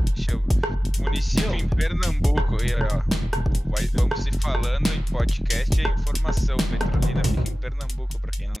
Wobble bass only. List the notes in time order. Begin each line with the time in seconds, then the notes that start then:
Already playing: E1
0.50 F#1
1.29 E1
3.03 E1
3.98 F#1
4.76 E1
6.50 E1
7.24 C#2
7.46 F#1